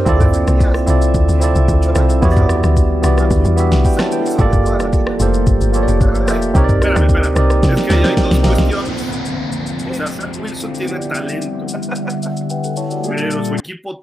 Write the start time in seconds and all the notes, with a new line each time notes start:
Already playing: C3 C4
0.05 D2 F3 C4 E4 F4 A4 D5 E5, kick, shaker
0.20 kick, mid tom, shaker
0.34 shaker
0.48 C2, cross-stick, shaker
0.61 kick, shaker
0.74 cross-stick
0.86 C2 C4 E4 F4 A4 D5, shaker
1.02 shaker
1.14 D2, kick, shaker
1.29 D2, shaker
1.40 C4 E4 F4 A4 D5, shaker
1.56 C2, shaker
1.68 D2, kick, shaker
1.83 shaker
1.94 C2 C4 E4 F4 A4 C5, cross-stick, shaker
2.10 shaker
2.21 E2 E3 G3 B3 D4 E4 F#4 G4 C#5, kick, shaker
2.32 D5
2.37 kick, mid tom, shaker
2.49 cross-stick, shaker
2.64 D2, cross-stick, shaker
2.77 kick, shaker
3.02 C2 B3 E4 F#4 G4 D5, cross-stick, shaker
3.18 cross-stick, shaker
3.31 D2, kick, shaker
3.45 E2, shaker
3.56 B3 E4 F#4 G4 E5, shaker
3.72 C2, snare, shaker
3.85 D5 G5 B5, kick, shaker
3.99 C#5 A5, cross-stick, snare, shaker
4.12 B4 G5, shaker
4.26 A4 F#5, shaker
4.38 G1 F3 A3 A#3 F4 G4 A4 D5, kick, shaker
4.44 A#3
4.53 kick, mid tom, shaker
4.66 shaker
4.80 F1, cross-stick, shaker
4.93 kick, shaker
5.07 cross-stick
5.19 F1 A3 F4 G4 A4 C5, shaker
5.25 A#3
5.34 shaker
5.47 G1, kick, shaker
5.61 G1, shaker
5.73 A#3 F4 G4 A4 C#5, shaker
5.83 D5
5.88 F1, shaker
6.01 G1, kick, shaker
6.15 shaker
6.27 F1 A#3 F4 G4 A4 E5, cross-stick, shaker
6.42 shaker
6.54 C2 C3 A#3 C4 D#4 G4 A#4 C#5, kick, shaker
6.64 D5
6.69 kick, mid tom, shaker
6.82 cross-stick, shaker
6.96 D2, cross-stick, shaker
7.09 kick, shaker
7.23 shaker
7.35 C2 C4 D#4 G4 A#4 D5, cross-stick, shaker
7.50 cross-stick, shaker
7.63 C3, kick, snare, shaker
7.77 snare, shaker
7.89 D2 C4 D4 G4 A#4 D5, snare, shaker
7.96 D#4
8.04 snare, shaker
8.17 G5, kick, snare, shaker
8.31 C2, snare, shaker
8.43 A#1 C4 D#4 G4 A#4 D#5 F5, snare, open hi-hat, shaker
8.58 C2, snare, shaker
8.68 D3 F3 C4 F4 E5, downlifter, shaker
8.72 A4
8.82 D5, shaker
8.98 shaker
9.12 shaker
9.25 F4, shaker
9.52 shaker
9.67 shaker
9.79 G4, shaker
9.94 shaker
10.06 shaker
10.20 shaker
10.34 A4, shaker
10.48 shaker
10.59 C4 E4 F4 G4 A4 F5, shaker
10.74 shaker
10.84 G3 B3 E4 F#5, shaker
10.90 G4 C#5
10.98 D5, shaker
11.15 shaker
11.29 shaker
11.42 shaker
11.68 shaker
11.83 shaker
11.95 shaker
12.10 shaker
12.23 E5, shaker
12.37 shaker
12.50 B4 F#5 G5, shaker
12.64 A4 F#5, shaker
12.77 E4 C#5 A5, shaker
12.91 F#4 D5, shaker
13.01 A#2 A3 F4 G4 A4, shaker
13.05 A#3 A4 D5
13.18 shaker
13.31 shaker
13.45 shaker